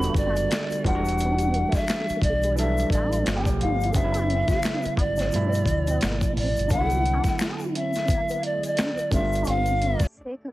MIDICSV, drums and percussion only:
0, 0, Header, 1, 2, 480
1, 0, Start_track
1, 0, Tempo, 689655
1, 825, Time_signature, 4, 2, 24, 8
1, 7012, End_track
2, 0, Start_track
2, 0, Title_t, "Drums"
2, 15, Note_on_c, 9, 82, 46
2, 26, Note_on_c, 9, 42, 44
2, 85, Note_off_c, 9, 82, 0
2, 96, Note_off_c, 9, 42, 0
2, 101, Note_on_c, 9, 36, 78
2, 112, Note_on_c, 9, 82, 42
2, 114, Note_on_c, 9, 42, 53
2, 170, Note_off_c, 9, 36, 0
2, 182, Note_off_c, 9, 82, 0
2, 183, Note_off_c, 9, 42, 0
2, 252, Note_on_c, 9, 82, 48
2, 255, Note_on_c, 9, 42, 43
2, 322, Note_off_c, 9, 82, 0
2, 324, Note_off_c, 9, 42, 0
2, 353, Note_on_c, 9, 42, 65
2, 359, Note_on_c, 9, 26, 58
2, 359, Note_on_c, 9, 82, 56
2, 365, Note_on_c, 9, 38, 108
2, 372, Note_off_c, 9, 26, 0
2, 372, Note_on_c, 9, 26, 86
2, 423, Note_off_c, 9, 42, 0
2, 429, Note_off_c, 9, 82, 0
2, 435, Note_off_c, 9, 38, 0
2, 442, Note_off_c, 9, 26, 0
2, 492, Note_on_c, 9, 82, 49
2, 502, Note_on_c, 9, 42, 42
2, 562, Note_off_c, 9, 82, 0
2, 572, Note_off_c, 9, 42, 0
2, 588, Note_on_c, 9, 36, 93
2, 599, Note_on_c, 9, 42, 63
2, 658, Note_off_c, 9, 36, 0
2, 669, Note_off_c, 9, 42, 0
2, 733, Note_on_c, 9, 82, 46
2, 755, Note_on_c, 9, 42, 46
2, 802, Note_off_c, 9, 82, 0
2, 824, Note_on_c, 9, 82, 65
2, 825, Note_off_c, 9, 42, 0
2, 838, Note_on_c, 9, 42, 82
2, 893, Note_off_c, 9, 82, 0
2, 908, Note_off_c, 9, 42, 0
2, 964, Note_on_c, 9, 42, 48
2, 971, Note_on_c, 9, 82, 43
2, 1033, Note_off_c, 9, 42, 0
2, 1041, Note_off_c, 9, 82, 0
2, 1071, Note_on_c, 9, 42, 53
2, 1141, Note_off_c, 9, 42, 0
2, 1197, Note_on_c, 9, 42, 40
2, 1200, Note_on_c, 9, 36, 75
2, 1211, Note_on_c, 9, 82, 39
2, 1216, Note_on_c, 9, 38, 35
2, 1267, Note_off_c, 9, 42, 0
2, 1270, Note_off_c, 9, 36, 0
2, 1281, Note_off_c, 9, 82, 0
2, 1285, Note_off_c, 9, 38, 0
2, 1309, Note_on_c, 9, 26, 74
2, 1309, Note_on_c, 9, 82, 74
2, 1321, Note_on_c, 9, 38, 102
2, 1321, Note_on_c, 9, 42, 55
2, 1329, Note_off_c, 9, 26, 0
2, 1329, Note_on_c, 9, 26, 90
2, 1379, Note_off_c, 9, 82, 0
2, 1391, Note_off_c, 9, 38, 0
2, 1391, Note_off_c, 9, 42, 0
2, 1398, Note_off_c, 9, 26, 0
2, 1452, Note_on_c, 9, 82, 42
2, 1461, Note_on_c, 9, 42, 36
2, 1522, Note_off_c, 9, 82, 0
2, 1531, Note_off_c, 9, 42, 0
2, 1542, Note_on_c, 9, 36, 82
2, 1554, Note_on_c, 9, 42, 76
2, 1612, Note_off_c, 9, 36, 0
2, 1624, Note_off_c, 9, 42, 0
2, 1687, Note_on_c, 9, 82, 48
2, 1695, Note_on_c, 9, 42, 50
2, 1757, Note_off_c, 9, 82, 0
2, 1765, Note_off_c, 9, 42, 0
2, 1791, Note_on_c, 9, 82, 60
2, 1799, Note_on_c, 9, 42, 79
2, 1860, Note_off_c, 9, 82, 0
2, 1869, Note_off_c, 9, 42, 0
2, 1932, Note_on_c, 9, 82, 48
2, 1946, Note_on_c, 9, 42, 40
2, 2001, Note_off_c, 9, 82, 0
2, 2016, Note_off_c, 9, 42, 0
2, 2018, Note_on_c, 9, 36, 74
2, 2034, Note_on_c, 9, 42, 56
2, 2034, Note_on_c, 9, 82, 44
2, 2088, Note_off_c, 9, 36, 0
2, 2103, Note_off_c, 9, 82, 0
2, 2104, Note_off_c, 9, 42, 0
2, 2174, Note_on_c, 9, 82, 48
2, 2175, Note_on_c, 9, 42, 45
2, 2244, Note_off_c, 9, 82, 0
2, 2245, Note_off_c, 9, 42, 0
2, 2269, Note_on_c, 9, 42, 71
2, 2275, Note_on_c, 9, 26, 55
2, 2275, Note_on_c, 9, 82, 60
2, 2281, Note_on_c, 9, 38, 115
2, 2288, Note_off_c, 9, 26, 0
2, 2288, Note_on_c, 9, 26, 86
2, 2338, Note_off_c, 9, 42, 0
2, 2345, Note_off_c, 9, 82, 0
2, 2351, Note_off_c, 9, 38, 0
2, 2358, Note_off_c, 9, 26, 0
2, 2404, Note_on_c, 9, 36, 83
2, 2409, Note_on_c, 9, 82, 46
2, 2417, Note_on_c, 9, 42, 39
2, 2473, Note_off_c, 9, 36, 0
2, 2478, Note_off_c, 9, 82, 0
2, 2486, Note_off_c, 9, 42, 0
2, 2512, Note_on_c, 9, 42, 66
2, 2582, Note_off_c, 9, 42, 0
2, 2649, Note_on_c, 9, 82, 45
2, 2669, Note_on_c, 9, 42, 42
2, 2719, Note_off_c, 9, 82, 0
2, 2738, Note_on_c, 9, 82, 59
2, 2739, Note_off_c, 9, 42, 0
2, 2745, Note_on_c, 9, 36, 106
2, 2753, Note_on_c, 9, 42, 84
2, 2808, Note_off_c, 9, 82, 0
2, 2815, Note_off_c, 9, 36, 0
2, 2822, Note_off_c, 9, 42, 0
2, 2882, Note_on_c, 9, 42, 50
2, 2882, Note_on_c, 9, 82, 40
2, 2951, Note_off_c, 9, 42, 0
2, 2952, Note_off_c, 9, 82, 0
2, 2992, Note_on_c, 9, 42, 51
2, 3062, Note_off_c, 9, 42, 0
2, 3116, Note_on_c, 9, 42, 41
2, 3118, Note_on_c, 9, 36, 83
2, 3123, Note_on_c, 9, 82, 43
2, 3134, Note_on_c, 9, 38, 34
2, 3186, Note_off_c, 9, 42, 0
2, 3188, Note_off_c, 9, 36, 0
2, 3192, Note_off_c, 9, 82, 0
2, 3204, Note_off_c, 9, 38, 0
2, 3223, Note_on_c, 9, 26, 73
2, 3223, Note_on_c, 9, 82, 75
2, 3237, Note_on_c, 9, 38, 103
2, 3237, Note_on_c, 9, 42, 60
2, 3245, Note_off_c, 9, 26, 0
2, 3245, Note_on_c, 9, 26, 90
2, 3292, Note_off_c, 9, 82, 0
2, 3307, Note_off_c, 9, 38, 0
2, 3307, Note_off_c, 9, 42, 0
2, 3314, Note_off_c, 9, 26, 0
2, 3359, Note_on_c, 9, 82, 42
2, 3379, Note_on_c, 9, 42, 39
2, 3429, Note_off_c, 9, 82, 0
2, 3448, Note_off_c, 9, 42, 0
2, 3461, Note_on_c, 9, 36, 81
2, 3472, Note_on_c, 9, 42, 65
2, 3531, Note_off_c, 9, 36, 0
2, 3541, Note_off_c, 9, 42, 0
2, 3594, Note_on_c, 9, 82, 48
2, 3613, Note_on_c, 9, 42, 51
2, 3619, Note_on_c, 9, 38, 35
2, 3664, Note_off_c, 9, 82, 0
2, 3682, Note_off_c, 9, 42, 0
2, 3689, Note_off_c, 9, 38, 0
2, 3699, Note_on_c, 9, 82, 56
2, 3715, Note_on_c, 9, 42, 75
2, 3768, Note_off_c, 9, 82, 0
2, 3785, Note_off_c, 9, 42, 0
2, 3847, Note_on_c, 9, 82, 46
2, 3863, Note_on_c, 9, 42, 41
2, 3917, Note_off_c, 9, 82, 0
2, 3933, Note_off_c, 9, 42, 0
2, 3937, Note_on_c, 9, 36, 73
2, 3949, Note_on_c, 9, 42, 55
2, 3949, Note_on_c, 9, 82, 44
2, 4006, Note_off_c, 9, 36, 0
2, 4018, Note_off_c, 9, 82, 0
2, 4019, Note_off_c, 9, 42, 0
2, 4088, Note_on_c, 9, 42, 45
2, 4088, Note_on_c, 9, 82, 49
2, 4158, Note_off_c, 9, 42, 0
2, 4158, Note_off_c, 9, 82, 0
2, 4183, Note_on_c, 9, 42, 65
2, 4194, Note_on_c, 9, 26, 57
2, 4194, Note_on_c, 9, 82, 60
2, 4195, Note_on_c, 9, 38, 110
2, 4202, Note_off_c, 9, 26, 0
2, 4202, Note_on_c, 9, 26, 88
2, 4252, Note_off_c, 9, 42, 0
2, 4263, Note_off_c, 9, 82, 0
2, 4264, Note_off_c, 9, 38, 0
2, 4272, Note_off_c, 9, 26, 0
2, 4324, Note_on_c, 9, 36, 86
2, 4325, Note_on_c, 9, 82, 47
2, 4335, Note_on_c, 9, 42, 39
2, 4394, Note_off_c, 9, 36, 0
2, 4395, Note_off_c, 9, 82, 0
2, 4404, Note_off_c, 9, 42, 0
2, 4434, Note_on_c, 9, 46, 43
2, 4504, Note_off_c, 9, 46, 0
2, 4570, Note_on_c, 9, 82, 43
2, 4588, Note_on_c, 9, 42, 47
2, 4640, Note_off_c, 9, 82, 0
2, 4658, Note_off_c, 9, 42, 0
2, 4659, Note_on_c, 9, 82, 59
2, 4666, Note_on_c, 9, 36, 102
2, 4671, Note_on_c, 9, 42, 78
2, 4729, Note_off_c, 9, 82, 0
2, 4736, Note_off_c, 9, 36, 0
2, 4741, Note_off_c, 9, 42, 0
2, 4801, Note_on_c, 9, 42, 30
2, 4807, Note_on_c, 9, 82, 41
2, 4871, Note_off_c, 9, 42, 0
2, 4877, Note_off_c, 9, 82, 0
2, 4910, Note_on_c, 9, 42, 53
2, 4980, Note_off_c, 9, 42, 0
2, 5037, Note_on_c, 9, 42, 38
2, 5040, Note_on_c, 9, 36, 78
2, 5043, Note_on_c, 9, 82, 40
2, 5055, Note_on_c, 9, 38, 34
2, 5106, Note_off_c, 9, 42, 0
2, 5110, Note_off_c, 9, 36, 0
2, 5113, Note_off_c, 9, 82, 0
2, 5125, Note_off_c, 9, 38, 0
2, 5145, Note_on_c, 9, 26, 72
2, 5145, Note_on_c, 9, 82, 72
2, 5158, Note_on_c, 9, 38, 107
2, 5158, Note_on_c, 9, 42, 60
2, 5166, Note_off_c, 9, 26, 0
2, 5166, Note_on_c, 9, 26, 94
2, 5214, Note_off_c, 9, 82, 0
2, 5228, Note_off_c, 9, 38, 0
2, 5228, Note_off_c, 9, 42, 0
2, 5235, Note_off_c, 9, 26, 0
2, 5284, Note_on_c, 9, 82, 38
2, 5354, Note_off_c, 9, 82, 0
2, 5397, Note_on_c, 9, 42, 67
2, 5466, Note_off_c, 9, 42, 0
2, 5522, Note_on_c, 9, 82, 49
2, 5537, Note_on_c, 9, 42, 53
2, 5544, Note_on_c, 9, 38, 34
2, 5591, Note_off_c, 9, 82, 0
2, 5607, Note_off_c, 9, 42, 0
2, 5613, Note_off_c, 9, 38, 0
2, 5624, Note_on_c, 9, 82, 59
2, 5626, Note_on_c, 9, 36, 84
2, 5638, Note_on_c, 9, 42, 71
2, 5694, Note_off_c, 9, 82, 0
2, 5696, Note_off_c, 9, 36, 0
2, 5707, Note_off_c, 9, 42, 0
2, 5767, Note_on_c, 9, 82, 46
2, 5783, Note_on_c, 9, 42, 30
2, 5837, Note_off_c, 9, 82, 0
2, 5853, Note_off_c, 9, 42, 0
2, 5869, Note_on_c, 9, 42, 58
2, 5939, Note_off_c, 9, 42, 0
2, 6009, Note_on_c, 9, 42, 47
2, 6012, Note_on_c, 9, 82, 44
2, 6079, Note_off_c, 9, 42, 0
2, 6081, Note_off_c, 9, 82, 0
2, 6104, Note_on_c, 9, 42, 75
2, 6115, Note_on_c, 9, 26, 60
2, 6115, Note_on_c, 9, 82, 58
2, 6116, Note_on_c, 9, 38, 105
2, 6124, Note_off_c, 9, 26, 0
2, 6124, Note_on_c, 9, 26, 86
2, 6174, Note_off_c, 9, 42, 0
2, 6184, Note_off_c, 9, 82, 0
2, 6186, Note_off_c, 9, 38, 0
2, 6193, Note_off_c, 9, 26, 0
2, 6249, Note_on_c, 9, 82, 46
2, 6257, Note_on_c, 9, 42, 30
2, 6319, Note_off_c, 9, 82, 0
2, 6327, Note_off_c, 9, 42, 0
2, 6344, Note_on_c, 9, 36, 98
2, 6346, Note_on_c, 9, 82, 42
2, 6351, Note_on_c, 9, 42, 66
2, 6414, Note_off_c, 9, 36, 0
2, 6416, Note_off_c, 9, 82, 0
2, 6421, Note_off_c, 9, 42, 0
2, 6491, Note_on_c, 9, 82, 43
2, 6510, Note_on_c, 9, 42, 47
2, 6561, Note_off_c, 9, 82, 0
2, 6575, Note_on_c, 9, 82, 59
2, 6580, Note_off_c, 9, 42, 0
2, 6592, Note_on_c, 9, 42, 75
2, 6644, Note_off_c, 9, 82, 0
2, 6662, Note_off_c, 9, 42, 0
2, 6722, Note_on_c, 9, 42, 31
2, 6723, Note_on_c, 9, 82, 41
2, 6791, Note_off_c, 9, 42, 0
2, 6793, Note_off_c, 9, 82, 0
2, 6832, Note_on_c, 9, 42, 51
2, 6902, Note_off_c, 9, 42, 0
2, 6956, Note_on_c, 9, 42, 41
2, 6959, Note_on_c, 9, 36, 77
2, 6963, Note_on_c, 9, 82, 43
2, 6974, Note_on_c, 9, 38, 35
2, 7012, Note_off_c, 9, 36, 0
2, 7012, Note_off_c, 9, 38, 0
2, 7012, Note_off_c, 9, 42, 0
2, 7012, Note_off_c, 9, 82, 0
2, 7012, End_track
0, 0, End_of_file